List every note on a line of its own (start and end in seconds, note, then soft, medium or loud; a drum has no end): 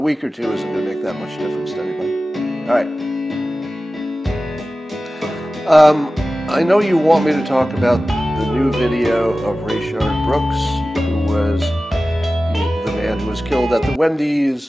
0.42 0.74 D3 medium
0.42 0.75 A3 medium
0.42 0.75 D4 medium
0.42 0.73 F#4 medium
0.74 1.07 A3 soft
0.74 1.07 D4 soft
0.74 1.06 F#4 medium
1.07 1.39 D3 medium
1.07 1.39 A3 medium
1.07 1.39 D4 medium
1.07 1.37 F#4 medium
1.38 1.68 D3 medium
1.38 1.69 A3 medium
1.38 1.70 D4 medium
1.38 1.70 F#4 medium
1.70 2.02 D3 medium
1.70 2.03 A3 medium
1.70 2.01 D4 medium
1.70 2.00 F#4 medium
2.01 2.33 A3 soft
2.01 2.34 D4 soft
2.01 2.34 F#4 soft
2.34 2.66 C#3 medium
2.34 2.66 E3 medium
2.34 2.66 A3 medium
2.34 2.65 C#4 medium
2.34 2.64 E4 medium
2.66 2.99 A3 soft
2.66 2.98 C#4 soft
2.66 2.98 E4 medium
2.98 3.30 E3 medium
2.98 3.30 A3 medium
2.98 3.30 C#4 medium
2.98 3.29 E4 medium
3.30 3.63 C#3 medium
3.30 3.61 E3 medium
3.30 3.62 A3 medium
3.30 3.63 C#4 medium
3.30 3.62 E4 medium
3.62 3.94 E3 medium
3.62 3.95 A3 medium
3.62 3.94 C#4 medium
3.62 3.93 E4 medium
3.94 4.26 A3 soft
3.94 4.27 C#4 soft
3.94 4.25 E4 medium
4.24 4.57 E2 medium
4.24 4.58 B2 medium
4.24 4.58 E3 medium
4.24 4.58 G#3 medium
4.24 4.58 B3 medium
4.24 4.57 E4 medium
4.24 kick loud
4.24 closed hi-hat medium
4.58 4.89 E3 soft
4.58 4.89 G#3 soft
4.58 4.90 B3 soft
4.58 4.90 E4 medium
4.58 closed hi-hat soft
4.89 5.22 E3 medium
4.89 5.21 G#3 medium
4.89 5.21 B3 medium
4.89 5.20 E4 medium
4.89 closed hi-hat medium
5.21 5.55 E2 medium
5.21 5.54 B2 medium
5.21 5.53 E3 medium
5.21 5.53 G#3 medium
5.21 5.54 B3 medium
5.21 5.54 E4 medium
5.21 cross-stick loud
5.21 closed hi-hat medium
5.53 5.86 E3 medium
5.53 5.86 G#3 medium
5.53 5.84 B3 medium
5.53 5.83 E4 medium
5.53 closed hi-hat medium
5.84 6.17 E3 soft
5.84 6.18 G#3 soft
5.84 6.17 B3 soft
5.84 6.17 E4 medium
5.84 closed hi-hat medium
6.16 6.49 C3 medium
6.16 6.49 E3 medium
6.16 6.50 G3 medium
6.16 6.49 C4 medium
6.16 6.47 E4 medium
6.16 kick loud
6.16 closed hi-hat medium
6.48 6.80 G3 soft
6.48 6.81 C4 soft
6.48 6.81 E4 medium
6.48 closed hi-hat medium
6.80 7.12 E3 medium
6.80 7.11 G3 medium
6.80 7.10 C4 medium
6.80 7.10 E4 medium
6.80 closed hi-hat medium
7.11 7.45 C3 medium
7.11 7.42 E3 medium
7.11 7.44 G3 medium
7.11 7.44 C4 medium
7.11 7.44 E4 medium
7.11 snare soft
7.30 snare soft
7.43 7.76 E3 medium
7.43 7.77 G3 medium
7.43 7.76 C4 medium
7.43 7.74 E4 medium
7.61 mid tom medium
7.75 8.08 G3 soft
7.75 8.09 C4 soft
7.75 8.08 E4 medium
7.75 mid tom medium
7.93 floor tom medium
8.08 8.89 D2 medium
8.08 8.71 D3 medium
8.08 8.72 A3 medium
8.08 8.72 D4 medium
8.08 8.73 F#4 medium
8.08 8.52 A4 medium
8.08 kick medium
8.08 closed hi-hat medium
8.41 closed hi-hat medium
8.52 8.69 G#4 medium
8.72 9.04 D3 medium
8.72 9.04 A3 medium
8.72 9.05 D4 medium
8.72 9.05 F#4 medium
8.72 9.65 C#5 medium
8.72 closed hi-hat medium
9.04 9.84 A1 medium
9.04 9.70 D3 medium
9.04 9.69 A3 medium
9.04 9.69 D4 medium
9.04 9.68 F#4 medium
9.04 cross-stick loud
9.04 closed hi-hat medium
9.37 closed hi-hat soft
9.69 10.01 A3 soft
9.69 10.01 D4 soft
9.69 10.00 F#4 soft
9.69 9.78 B4 medium
9.69 closed hi-hat medium
10.00 10.80 C#2 medium
10.00 10.64 C#3 medium
10.00 10.63 E3 medium
10.00 10.64 A3 medium
10.00 10.65 C#4 medium
10.00 10.66 E4 medium
10.00 10.97 A4 medium
10.00 kick loud
10.00 closed hi-hat medium
10.33 closed hi-hat soft
10.63 10.95 E3 medium
10.63 10.95 A3 medium
10.63 10.94 C#4 medium
10.63 10.94 E4 medium
10.63 closed hi-hat medium
10.95 11.76 E2 medium
10.95 11.60 C#3 medium
10.95 11.93 E3 medium
10.95 11.60 A3 medium
10.95 11.59 C#4 medium
10.95 11.59 E4 medium
10.95 11.56 C#5 medium
10.95 cross-stick loud
10.95 closed hi-hat medium
11.28 closed hi-hat medium
11.60 11.92 A3 soft
11.60 11.91 E4 soft
11.60 11.91 D5 loud
11.60 closed hi-hat medium
11.92 12.55 E2 medium
11.92 12.72 E2 medium
11.92 12.56 B2 medium
11.92 12.56 E3 medium
11.92 12.56 G#3 medium
11.92 12.56 B3 medium
11.92 12.59 E4 medium
11.92 12.21 E5 medium
11.92 kick loud
11.92 closed hi-hat medium
12.24 12.54 E5 medium
12.24 closed hi-hat medium
12.55 12.87 E3 medium
12.55 12.88 G#3 medium
12.55 12.87 B3 medium
12.55 13.46 B4 medium
12.55 closed hi-hat medium
12.59 12.87 E4 medium
12.87 13.67 B1 medium
12.87 13.52 E2 medium
12.87 13.52 B2 medium
12.87 13.52 E3 medium
12.87 13.52 G#3 medium
12.87 13.51 B3 medium
12.87 13.50 E4 medium
12.87 cross-stick loud
12.87 closed hi-hat medium
13.19 closed hi-hat medium
13.51 13.82 E3 soft
13.51 13.84 G#3 soft
13.51 13.83 B3 soft
13.51 13.83 E4 medium
13.51 13.83 G#4 medium
13.51 closed hi-hat medium
13.82 13.96 C2 medium
13.82 13.96 C3 medium
13.82 13.96 E3 medium
13.82 13.96 G3 medium
13.82 13.96 C4 medium
13.82 13.96 E4 medium
13.82 13.96 G4 medium
13.82 kick loud
13.82 closed hi-hat medium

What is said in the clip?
week or two isn't going to make that much difference to anybody. All right. Um, I know you want me to talk about the new video of Rayshard Brooks, who was the man who was killed at the Wendy's